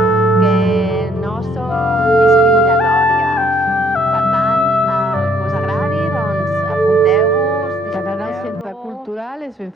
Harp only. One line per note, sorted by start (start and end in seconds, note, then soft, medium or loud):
0.00 0.34 F#3 soft
0.00 1.70 D4 soft
0.00 0.65 E4 soft
0.00 0.65 F#4 medium
0.00 1.97 A4 soft
0.35 0.66 F#3 soft
0.62 4.52 F2 medium
0.89 3.94 C3 soft
1.16 3.65 G3 soft
1.44 3.36 C4 soft
1.71 3.08 D4 soft
1.98 5.88 A4 soft
2.25 2.80 G4 soft
2.53 5.20 C5 soft
2.81 6.71 G4 soft
3.09 6.99 D4 soft
3.37 5.20 C4 soft
3.67 4.23 G3 soft
3.96 4.53 C3 soft
4.25 4.83 G3 soft
4.54 5.20 C3 soft
4.84 8.61 G3 soft
5.15 8.61 G2 soft
5.46 8.61 D3 soft
5.77 8.53 F3 soft
6.07 8.22 B3 soft
6.39 7.91 E4 soft
6.69 8.61 A4 soft
7.00 7.61 F4 soft
7.31 8.61 B4 soft
7.62 8.61 F4 soft
7.92 8.61 E4 soft
8.24 8.61 B3 soft
8.55 8.61 F3 soft